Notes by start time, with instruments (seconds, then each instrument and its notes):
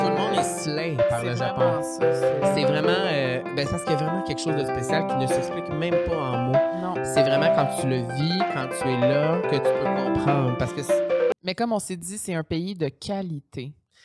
Already playing: kora C3 G3 F4 G4 B4
0.06 kora A4
0.17 kora F4
0.27 kora G4
0.37 kora F3, balafon F5
0.57 kora D5
0.78 kora F4
0.98 kora F4, balafon D5
1.18 kora D5
1.40 kora C4
1.60 kora E4, balafon C5
2.01 kora C3, balafon B4
2.21 kora G4, balafon C5
2.42 kora G3, balafon D5
2.63 kora C4, balafon C5
2.84 kora F3, balafon A4
3.04 kora D5
3.25 kora F4
3.46 kora F4
3.66 kora D5
3.87 kora C4
4.07 kora E4
4.48 kora C3
4.69 kora G4
4.89 kora G3
5.09 kora C4
5.29 kora F3, balafon C5
5.51 kora D5
5.71 kora F4
5.91 kora F4, balafon C5
6.12 kora D5
6.33 kora C4
6.54 kora E4, balafon E5
6.95 kora C3
7.16 kora G4, balafon E5
7.30 balafon E5
7.37 kora G3
7.45 balafon E5
7.58 kora C4, balafon F5
7.78 kora F3
8.09 kora G5
8.20 kora F5
8.30 kora G5
8.40 kora F4 F5, balafon F5
8.50 kora E5
8.61 kora D5
8.71 kora C5
8.81 kora C4 B4
8.92 kora C5
9.02 balafon D5, kora D5
9.13 kora C5
9.23 kora B4
9.33 kora A4
9.43 kora C3 B4
9.54 kora A4
9.65 kora G4, balafon C5
9.75 kora F4
9.85 kora G3 E4
9.96 kora F4
10.06 kora E4
10.17 kora D4
10.27 kora F3, balafon F5
10.48 kora D5
10.68 kora F4
10.89 kora F4, balafon D5
11.09 balafon C5, kora D5
11.20 balafon B4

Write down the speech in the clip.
Tout le monde est slay par le C'est Japon. vraiment ça. C'est C'est vraiment, euh, ben, c'est parce qu'il y a vraiment quelque chose de spécial qui ne s'explique même pas en mots. Non. C'est vraiment quand tu le vis, quand tu es là, que tu peux comprendre. Parce que, c'est- Mais comme on s'est dit, c'est un pays de qualité.